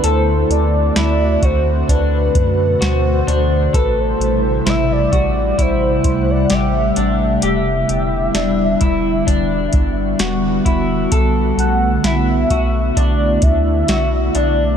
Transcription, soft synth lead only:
X:1
M:4/4
L:1/16
Q:1/4=65
K:Ador
V:1 name="Soft synth lead"
c2 d4 c2 B4 c4 | B c3 e d3 c3 d e4 | e12 z4 | z2 f2 e4 d2 e4 d2 |]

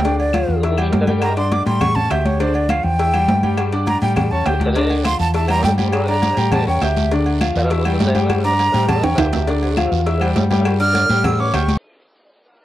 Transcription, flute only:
X:1
M:4/4
L:1/8
Q:1/4=204
K:Dm
V:1 name="Flute"
g d3 z4 | b c' d' c' ^c' a e ^c | c d f g4- g | z2 b g g a g z |
z2 c' a a b g z | z b3 a g e2 | z8 | z b3 a g e2 |
z8 | z f'3 e' d' ^c'2 |]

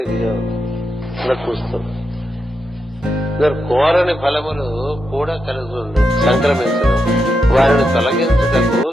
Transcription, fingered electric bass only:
X:1
M:7/8
L:1/8
Q:1/4=142
K:Bbm
V:1 name="Fingered electric bass" clef=bass
B,,,6- B,,, | B,,,6- B,,, | A,,,6- A,,, | A,,,6- A,,, |
B,,,2 F,, z B,,,3 | B,,,2 F,, z B,,,3 |]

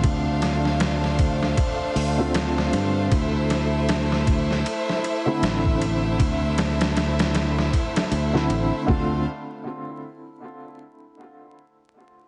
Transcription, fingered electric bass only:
X:1
M:4/4
L:1/8
Q:"Swing 16ths" 1/4=78
K:Dm
V:1 name="Fingered electric bass" clef=bass
D,,4 z D,,2 G,, | D,,4 z2 A,,,2 | D,,4 z D,, A,,, D,, | z8 |]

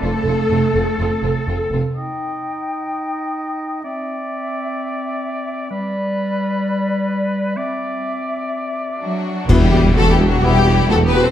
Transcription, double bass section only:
X:1
M:4/4
L:1/8
Q:1/4=128
K:C
V:1 name="Double bass section" clef=bass
F,,, F,,, F,,, F,,, F,,, F,,, F,,, F,,, | z8 | z8 | z8 |
z8 | [K:Em] E,,,2 E,,,2 E,,,2 E,,,2 |]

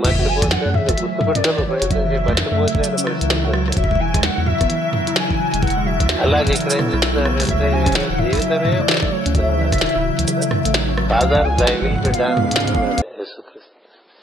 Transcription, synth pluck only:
X:1
M:4/4
L:1/16
Q:"Swing 16ths" 1/4=129
K:Dlyd
V:1 name="Synth pluck" clef=bass
E, F F, E, F, A, E, A, F, z F, C E, z E, F | F, E, F, A, E, A, F, z F, C E, z E, F F, E, | F, G, E, G, F, z F, B, E, z E, E F, E, F, G, | E, G, F, z F, B, E, z E, E B, E E, B, B, G, |
F, C F, C E, z E, E F, E, F, A, E, A, F, C | F, C E, z E, E F, E, F, A, E, A, F, C F, C | ^E, z E, ^E G, E, G, B, E, B, G, C G, C E, z |]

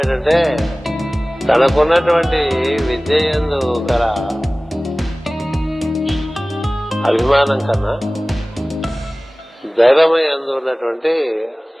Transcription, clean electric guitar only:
X:1
M:4/4
L:1/8
Q:1/4=109
K:C#m
V:1 name="Clean electric guitar"
z3 E4 G | F E4 z3 | z3 D4 =G | G ^B4 z3 |
e z6 z |]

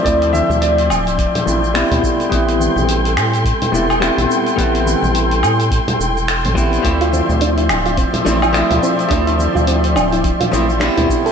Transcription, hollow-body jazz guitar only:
X:1
M:4/4
L:1/8
Q:"Swing 16ths" 1/4=106
K:Ddor
V:1 name="Hollow-body jazz guitar"
[F,A,CE]4- [F,A,CE] [F,A,CE] [G,B,CE]2 | [G,B,CE]4- [G,B,CE] [G,B,CE] [G,B,CE]2 | [G,B,CE]4- [G,B,CE] z2 [G,B,CE] | [F,A,CE]4- [F,A,CE] [F,A,CE] [F,A,CE]2 |
[F,A,CE]4- [F,A,CE] [F,A,CE] [G,B,CE]2 |]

